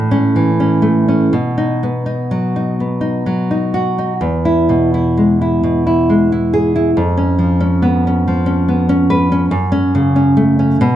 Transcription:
Already playing: A2
0.11 C#4
0.36 E3
0.60 C#4
0.82 A3
1.08 C#4
1.33 B2
1.58 D#4
1.83 B3
2.06 D#4
2.31 F#3
2.56 D#4
2.80 B3
3.01 D#4
3.26 F#3
3.51 D#4
3.74 F#4
3.98 D#4
4.21 E2
4.45 E4
4.69 B2
4.94 E4
5.17 G#3
5.42 E4
5.63 B2
5.87 E4
6.09 G#3
6.32 E4
6.54 G#4
6.76 E4
6.97 F2
7.17 C#4
7.39 F3
7.60 C#4
7.82 B3
8.07 C#4
8.28 F3
8.46 C#4
8.68 B3
8.89 C#4
9.10 B4
9.32 C#4
9.51 F#2
9.72 C#4
9.95 C#3
10.16 C#4
10.37 A3
10.59 C#4
10.81 B2

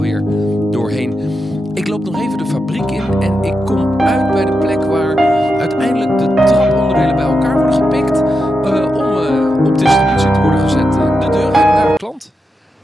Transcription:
Already playing: G#2 D#3 C4 D#4 A#4
0.26 G#3 G#4
0.59 D#4
0.91 C4
1.22 D#3
1.51 G#3
1.85 D#4
2.14 C4 A#5
2.48 D#3
2.79 C2
3.09 G2
3.40 G3
3.69 C4
4.00 D#4 G5
4.29 G4
4.60 D#4
4.89 G4
5.18 D#4 F5
5.48 G4
5.77 C4
6.09 G3
6.37 C2 D#5
6.69 C3
6.94 D#3 F5
7.26 C4
7.55 D#4
7.81 G#4
8.11 D#4
8.41 G#4
8.71 D#4
9.00 G#4
9.28 C4
9.59 D#3
9.86 C2 G5
10.16 G2
10.43 D#3
10.72 C4
11.00 D#4
11.28 A#4
11.55 D#4 G#5
11.84 A#4

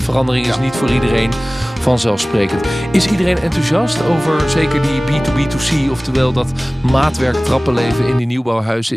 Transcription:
0.00 A#1 C4, kick, ride
0.44 F4, hi-hat pedal, ride
0.73 F3 G#3 A#3 D4 G4 G#4, muted upright bass stroke
0.88 F1 G#4, kick, ride
1.18 ride
1.32 hi-hat pedal, ride
1.61 A#2, ride
1.76 D#2 A#3, kick, ride
2.20 G4, hi-hat pedal, ride
2.49 D#3 G3 A#3 C#4 G4 G#4, ride
2.64 A#1 A#4, kick, ride
2.93 D#3 G3 A#3 C#4 D#4
3.08 hi-hat pedal, ride
3.23 C#2
3.37 G#1, ride
3.51 A#1 D4, kick, ride
3.82 D#4
3.95 F3 G#3 A#3 D4 F4 G#4, hi-hat pedal, ride
4.25 G4, muted upright bass stroke, ride
4.40 F1 G#4, kick, ride
4.70 A4
4.84 A#4, hi-hat pedal, ride
5.13 F3 G#3 A#3 D4 G4 D5
5.27 A#1 F3 G#3 A#3 D4 G#4, kick, ride
5.71 hi-hat pedal, ride
6.00 ride
6.15 F1, kick, ride
6.59 hi-hat pedal, ride
6.88 D2 D#3 G3 A#3 C#4 G4, ride
7.03 D#2 D#4, kick, ride
7.17 snare
7.32 G#4, snare
7.46 G4, hi-hat pedal, ride
7.76 D#3 G3 A#3 C#4 F4 G4, muted upright bass stroke, snare
7.90 A#1 G4, kick, ride

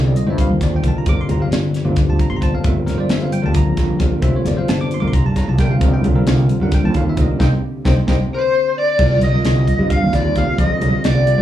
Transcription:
Already playing: C2 D3 G3 A#3 C4 F4 A4 D#5
0.04 D5, muted conga
0.16 D#5, closed hi-hat
0.26 G2 D3 G3 C4 F4 C5 E5, high conga, low conga
0.38 F5, kick, closed hi-hat
0.49 D#2 A#4
0.61 D5, kick, snare, closed hi-hat, muted conga
0.76 G5
0.83 D3 G3 C4 F4 A#4, kick, closed hi-hat, high conga
0.88 A5
0.94 A#5, muted fretless electric bass stroke
1.06 G1 D3 F3 G3 A#3 C4 F4 G4 A#4 D6, kick, closed hi-hat, muted conga, low conga
1.21 C6
1.29 G1 A#5, closed hi-hat, high conga, low conga
1.40 D3 G3 C4 F4 G4 F5, muted fretless electric bass stroke
1.51 G1, snare, closed hi-hat
1.63 muted conga, low conga
1.74 snare, closed hi-hat
1.84 G1 D3 G3 C4 F4 G4, high conga, low conga
1.96 kick, snare, closed hi-hat
2.08 D2 A5
2.19 A#5, kick, closed hi-hat, high conga
2.30 G1 C6, high conga
2.36 A#5
2.41 D3 G3 C4 F4 C5 A5, kick, closed hi-hat, low conga
2.54 F5, low conga
2.64 G1 D3 G3 C4 F4 A#4 E5, kick, closed hi-hat, muted conga
2.76 G4
2.86 G1 A#4, snare, closed hi-hat, high conga, low conga
2.98 D3 G3 C4 F4 C5 D5
3.09 G1 E5, snare, closed hi-hat
3.21 F5, muted conga
3.32 G5, closed hi-hat
3.42 D2 D3 G3 C4 D4 F4 A#4 A5, high conga, low conga
3.54 A#5, kick, closed hi-hat
3.66 A#1
3.77 kick, snare, closed hi-hat, muted conga
3.99 D3 G3 C4 F4 A#4, kick, snare, closed hi-hat, high conga, low conga
4.11 muted fretless electric bass stroke
4.22 F1 D3 G3 C4 F4 C5 E5, kick, closed hi-hat, muted conga
4.36 C#5
4.45 G1 D5, snare, closed hi-hat, high conga, low conga
4.56 D3 G3 C4 F4 C5 F5
4.68 G1 A5, snare, closed hi-hat
4.80 D6, muted conga
4.91 C6, closed hi-hat
5.00 G1 D3 G3 C4 F4 A#4 D6, high conga, low conga
5.07 C6
5.13 C2 D3 C4 F4 A#5, kick, closed hi-hat
5.24 G2 A5
5.36 A#5, kick, snare, closed hi-hat, muted conga
5.48 C2 A5
5.58 D3 G3 C4 F4 A#4 G5, kick, snare, closed hi-hat, high conga, low conga
5.71 F5
5.81 C2 D3 G3 C4 F4 A#4 D#5, kick, closed hi-hat, muted conga
5.94 G5
6.04 C2, closed hi-hat, high conga, low conga
6.15 D3 G3 C4 F4 A#4
6.27 C2, snare, closed hi-hat
6.37 muted conga
6.49 closed hi-hat
6.60 G2 D3 G3 C4 F4 A#4 F#5, high conga, low conga
6.72 G4 G5, kick, snare, closed hi-hat
6.84 D#2 A5
6.94 F5, kick, closed hi-hat, muted conga
7.09 E5
7.17 D3 G3 C4 F4 A#4, kick, closed hi-hat, high conga, low conga
7.21 D#5
7.29 G4, muted fretless electric bass stroke
7.39 C2 A#3 C4 D#4 C5 D#5 G5, kick, snare, high conga
7.85 C2 A#3 C4 D#4 C5 D#5 G5, kick, snare, high conga
8.07 C2 A#3 C4 D#4 C5 D#5 G5, kick, snare, high conga
8.33 C5
8.77 D5
8.99 C2 D3 G3 A#3 C4 F4 A#4, kick, crash, muted conga
9.21 C2 D#5, closed hi-hat, high conga
9.34 D3 G3 C4 F4 A#4
9.44 C2, snare, closed hi-hat
9.56 muted conga
9.67 kick, closed hi-hat
9.78 G2 D3 G3 C4 F4 G4, high conga, low conga
9.89 F5, kick, closed hi-hat
10.03 D#2
10.13 D5, kick, snare, closed hi-hat, muted conga
10.35 D3 G3 C4 F4 G4 F5, kick, closed hi-hat, high conga, low conga
10.47 muted fretless electric bass stroke
10.58 A#1 D3 G3 C4 F4 A4 D#5, kick, closed hi-hat, muted conga
10.81 C2, closed hi-hat, high conga, low conga
10.92 D3 G3 C4 F4 G4, muted fretless electric bass stroke
11.04 C2 D5, snare, closed hi-hat
11.15 muted conga
11.27 closed hi-hat
11.38 D3 G3 F4 C5, high conga, low conga

